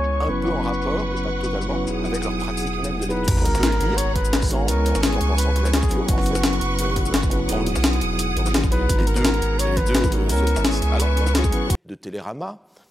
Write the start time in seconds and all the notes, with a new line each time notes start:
Already playing: C#2 G#3 B3 C#4 E4 C#5 G#5 C#6
0.04 shaker
0.21 shaker
0.28 F#1 F#3 B3 C#4 E4 B4 F#5
0.44 F#3 B3 C#4, shaker
0.48 E4 B4
0.64 shaker
0.73 shaker
0.82 shaker
0.99 shaker
1.17 shaker
1.44 shaker
1.61 shaker
1.68 F#3 B3 C#4 E4 B4
1.84 E1 F#3 B3 D#4 G#4 D#6, shaker
1.89 E4 G#4
2.05 shaker
2.14 shaker
2.23 shaker
2.40 shaker
2.57 shaker
2.67 shaker
2.84 shaker
3.02 shaker
3.09 F#3 B3 D#4 E4 G#4 B4, shaker
3.25 G#1 G#3 B3 D#4 G#4 F#5 A#5, kick, closed hi-hat, crash, sub drop, shaker
3.30 F#4 A#5
3.37 snare
3.45 A#4, closed hi-hat, shaker
3.55 snare, shaker
3.63 snare, closed hi-hat, shaker
3.72 closed hi-hat
3.80 G#1, closed hi-hat, shaker
3.97 C#5, closed hi-hat, shaker
4.15 B4, kick, closed hi-hat
4.25 shaker
4.33 snare, closed hi-hat
4.42 kick, shaker
4.49 G#3 B3 D#4 F#4 A#4, closed hi-hat
4.65 C#2 G#3 B3 C#4 A#4 G#5 C#6, closed hi-hat, shaker
4.69 E4 C#5
4.86 closed hi-hat, shaker
4.95 G#1, snare, shaker
5.02 G#4, snare, closed hi-hat, shaker
5.13 closed hi-hat
5.21 C#2, closed hi-hat, shaker
5.37 B4, closed hi-hat, shaker
5.56 closed hi-hat
5.65 snare, shaker
5.72 G#4, snare, closed hi-hat
5.83 kick, shaker
5.89 F#3 B3 C#4 E4 B4 F#5 C#6, closed hi-hat
6.06 F#1 F#3 B3 C#4 F#4, kick, closed hi-hat, shaker
6.10 E4 B4
6.18 snare
6.26 closed hi-hat, shaker
6.35 snare, shaker
6.44 snare, closed hi-hat, shaker
6.53 closed hi-hat
6.61 F#1, closed hi-hat, shaker
6.79 closed hi-hat, shaker
6.96 kick, closed hi-hat
7.06 shaker
7.14 snare, closed hi-hat
7.23 kick, shaker
7.30 F#3 B3 C#4 E4 B4, closed hi-hat
7.46 E1 F#3 B3 D#4 G#4 D#6, closed hi-hat, shaker
7.51 E4 G#4
7.67 closed hi-hat, shaker
7.76 B1, snare, shaker
7.84 snare, closed hi-hat, shaker
7.93 closed hi-hat
8.01 E1, closed hi-hat, shaker
8.19 closed hi-hat, shaker
8.37 G#1, closed hi-hat
8.46 snare, shaker
8.54 snare, closed hi-hat
8.64 kick, shaker
8.71 B1 F#3 B3 D#4 E4 G#4 B4, closed hi-hat
8.87 G#1 G#3 B3 D#4 G#4 A#5, kick, closed hi-hat, shaker
8.91 F#4 A#5
8.99 snare
9.07 A#4, closed hi-hat, shaker
9.16 snare, shaker
9.25 snare, closed hi-hat, shaker
9.34 closed hi-hat
9.42 G#1, closed hi-hat, shaker
9.59 C#5, closed hi-hat, shaker
9.77 B4, kick, closed hi-hat
9.86 shaker
9.95 snare, closed hi-hat
10.04 kick, shaker
10.11 G#3 B3 D#4 F#4 A#4, closed hi-hat
10.27 C#2 G#3 B3 C#4 A#4 E5 G#5 C#6, closed hi-hat, shaker
10.31 E4 C#5
10.47 closed hi-hat, shaker
10.56 G#1, snare, shaker
10.64 G#4, snare, closed hi-hat, shaker
10.74 closed hi-hat
10.82 C#2, closed hi-hat, shaker
11.00 B4, closed hi-hat, shaker
11.17 closed hi-hat
11.27 snare, shaker
11.35 G#4, snare, closed hi-hat
11.44 kick, shaker
11.51 F#3 B3 C#4 E4 B4 F#5, closed hi-hat
11.67 F#1 F#3 B3 C#4 F#4, kick, closed hi-hat, shaker
11.71 E4